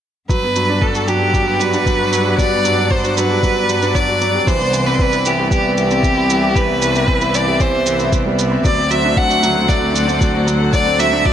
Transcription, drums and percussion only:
0.29 kick, shaker
0.56 shaker
0.82 kick
0.95 shaker
1.08 shaker
1.34 kick, shaker
1.60 shaker
1.73 shaker
1.86 kick, shaker
2.13 shaker
2.38 kick, shaker
2.65 shaker
2.91 kick
3.04 shaker
3.17 shaker
3.43 kick, shaker
3.69 shaker
3.82 shaker
3.95 kick, shaker
4.21 shaker
4.47 kick, shaker
4.73 shaker
4.99 kick
5.13 shaker
5.25 shaker
5.51 kick, shaker
5.77 shaker
5.91 shaker
6.03 kick, shaker
6.30 shaker
6.56 kick, shaker
6.82 shaker
6.95 shaker
7.08 kick
7.21 shaker
7.34 shaker
7.60 kick, shaker
7.86 shaker
7.99 shaker
8.12 kick, shaker
8.39 shaker
8.65 kick, shaker
8.91 shaker
9.17 kick
9.30 shaker
9.43 shaker
9.69 kick, shaker
9.96 shaker
10.09 shaker
10.21 kick, shaker
10.48 shaker
10.73 kick, shaker
10.99 shaker
11.25 kick

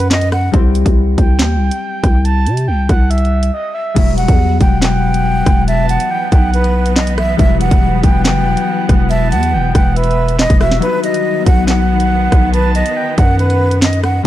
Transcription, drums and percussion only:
0.11 snare, clap
0.21 closed hi-hat
0.32 cross-stick, closed hi-hat
0.54 kick, closed hi-hat
0.75 closed hi-hat
0.86 kick, closed hi-hat
1.18 kick, closed hi-hat
1.39 snare, clap, closed hi-hat
1.71 closed hi-hat
2.04 kick, cross-stick, closed hi-hat
2.25 closed hi-hat
2.46 closed hi-hat
2.57 closed hi-hat
2.89 kick, cross-stick, closed hi-hat
3.11 closed hi-hat
3.18 closed hi-hat
3.25 closed hi-hat
3.43 closed hi-hat
3.96 kick, closed hi-hat, crash
4.18 closed hi-hat
4.28 kick, closed hi-hat
4.61 kick, closed hi-hat
4.82 snare, clap, closed hi-hat
5.14 closed hi-hat
5.46 kick, cross-stick, closed hi-hat
5.68 closed hi-hat
5.89 closed hi-hat
6.00 closed hi-hat
6.32 kick, closed hi-hat
6.54 closed hi-hat
6.64 closed hi-hat
6.86 closed hi-hat
6.96 snare, clap
7.07 closed hi-hat
7.18 cross-stick, closed hi-hat
7.39 kick, closed hi-hat
7.61 closed hi-hat
7.71 kick, closed hi-hat
8.03 kick, closed hi-hat
8.25 snare, clap, closed hi-hat
8.57 closed hi-hat
8.89 kick, cross-stick, closed hi-hat
9.11 closed hi-hat
9.32 closed hi-hat
9.43 closed hi-hat
9.75 kick, cross-stick, closed hi-hat
9.96 closed hi-hat
10.04 closed hi-hat
10.11 closed hi-hat
10.28 closed hi-hat
10.39 snare, clap
10.50 kick, closed hi-hat
10.61 cross-stick, open hi-hat
10.71 snare
10.82 closed hi-hat
11.04 closed hi-hat
11.14 closed hi-hat
11.46 kick, closed hi-hat
11.68 snare, clap, closed hi-hat
12.00 closed hi-hat
12.32 kick, cross-stick, closed hi-hat
12.54 closed hi-hat
12.75 closed hi-hat
12.86 closed hi-hat
13.18 kick, closed hi-hat
13.39 closed hi-hat
13.50 closed hi-hat
13.71 closed hi-hat
13.82 snare, clap
13.93 closed hi-hat
14.04 cross-stick, closed hi-hat

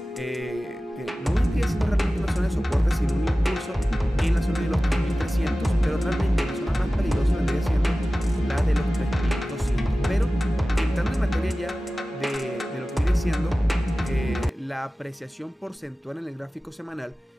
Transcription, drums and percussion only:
0.16 closed hi-hat
0.35 closed hi-hat
1.08 snare
1.26 kick, closed hi-hat
1.36 struck metal
1.44 closed hi-hat
1.63 closed hi-hat, struck metal
1.81 kick
1.99 snare, closed hi-hat, struck metal
2.18 closed hi-hat
2.28 kick, struck metal
2.36 closed hi-hat
2.65 struck metal
2.72 kick, closed hi-hat
2.91 closed hi-hat, struck metal
3.09 closed hi-hat
3.27 kick, struck metal
3.46 snare, closed hi-hat
3.56 struck metal
3.64 closed hi-hat
3.74 kick
3.82 closed hi-hat
3.93 struck metal
4.00 kick
4.19 kick, closed hi-hat, struck metal
4.21 closed hi-hat
4.24 closed hi-hat
4.27 closed hi-hat
4.37 closed hi-hat
4.55 closed hi-hat, struck metal
4.74 kick
4.84 struck metal
4.92 snare, closed hi-hat
5.10 closed hi-hat
5.21 kick, struck metal
5.28 closed hi-hat
5.47 struck metal
5.65 kick, closed hi-hat
5.83 closed hi-hat, struck metal
6.01 closed hi-hat
6.12 struck metal
6.20 kick
6.38 snare, closed hi-hat
6.49 struck metal
6.57 closed hi-hat
6.67 kick
6.75 closed hi-hat, struck metal
6.93 kick
7.11 kick, closed hi-hat
7.30 closed hi-hat
7.48 closed hi-hat, struck metal
7.66 kick
7.85 snare, closed hi-hat, struck metal
8.03 closed hi-hat
8.13 kick, struck metal
8.21 closed hi-hat
8.24 closed hi-hat
8.26 closed hi-hat
8.29 closed hi-hat
8.32 closed hi-hat
8.34 closed hi-hat
8.36 closed hi-hat
8.50 struck metal
8.58 kick, closed hi-hat
8.76 closed hi-hat, struck metal
8.94 closed hi-hat
9.13 kick, struck metal
9.16 struck metal
9.19 struck metal
9.23 struck metal
9.25 struck metal
9.28 snare, closed hi-hat, struck metal
9.42 struck metal
9.49 closed hi-hat
9.60 kick
9.68 closed hi-hat
9.78 struck metal
9.86 kick
10.04 kick, closed hi-hat, struck metal
10.22 closed hi-hat
10.41 closed hi-hat, struck metal
10.59 kick
10.70 struck metal
10.77 snare, closed hi-hat
10.96 closed hi-hat
11.06 kick, struck metal
11.14 closed hi-hat
11.32 struck metal
11.51 closed hi-hat
11.69 closed hi-hat, struck metal
11.87 closed hi-hat
11.98 struck metal
12.24 snare, closed hi-hat
12.27 closed hi-hat
12.30 closed hi-hat
12.34 closed hi-hat, struck metal
12.36 closed hi-hat
12.39 closed hi-hat
12.42 closed hi-hat
12.60 closed hi-hat, struck metal
12.89 closed hi-hat
12.97 kick, closed hi-hat
13.07 struck metal
13.15 closed hi-hat
13.33 closed hi-hat, struck metal
13.52 kick
13.70 snare, closed hi-hat, struck metal
13.88 closed hi-hat
13.99 kick, struck metal
14.06 closed hi-hat
14.35 struck metal
14.43 kick, closed hi-hat

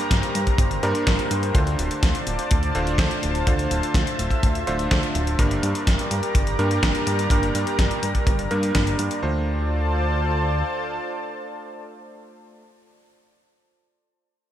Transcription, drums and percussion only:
0.11 kick, snare, closed hi-hat
0.23 closed hi-hat
0.35 closed hi-hat
0.47 kick, closed hi-hat
0.58 kick, closed hi-hat
0.71 closed hi-hat
0.83 closed hi-hat
0.95 closed hi-hat
1.07 kick, snare, closed hi-hat
1.19 closed hi-hat
1.31 closed hi-hat
1.43 closed hi-hat
1.55 kick, closed hi-hat
1.67 closed hi-hat
1.79 closed hi-hat
1.91 closed hi-hat
2.03 kick, snare, closed hi-hat
2.15 closed hi-hat
2.27 closed hi-hat
2.39 closed hi-hat
2.51 kick, closed hi-hat
2.63 closed hi-hat
2.75 closed hi-hat
2.87 closed hi-hat
2.98 kick, snare, closed hi-hat
3.11 closed hi-hat
3.23 closed hi-hat
3.35 closed hi-hat
3.47 kick, closed hi-hat
3.59 closed hi-hat
3.71 closed hi-hat
3.83 closed hi-hat
3.94 kick, snare, closed hi-hat
4.07 closed hi-hat
4.19 closed hi-hat
4.30 kick, closed hi-hat
4.43 kick, closed hi-hat
4.55 closed hi-hat
4.67 closed hi-hat
4.79 closed hi-hat
4.91 kick, snare, closed hi-hat
5.03 closed hi-hat
5.15 closed hi-hat
5.27 closed hi-hat
5.39 kick, closed hi-hat
5.51 closed hi-hat
5.63 closed hi-hat
5.75 closed hi-hat
5.87 kick, snare, closed hi-hat
5.99 closed hi-hat
6.11 closed hi-hat
6.23 closed hi-hat
6.35 kick, closed hi-hat
6.47 closed hi-hat
6.59 closed hi-hat
6.71 closed hi-hat
6.83 kick, snare, closed hi-hat
6.95 closed hi-hat
7.07 closed hi-hat
7.19 closed hi-hat
7.30 kick, closed hi-hat
7.43 closed hi-hat
7.55 closed hi-hat
7.67 closed hi-hat
7.79 kick, snare, closed hi-hat
7.91 closed hi-hat
8.03 closed hi-hat
8.15 kick, closed hi-hat
8.27 kick, closed hi-hat
8.39 closed hi-hat
8.51 closed hi-hat
8.63 closed hi-hat
8.75 kick, snare, closed hi-hat
8.87 closed hi-hat
8.99 closed hi-hat
9.11 closed hi-hat

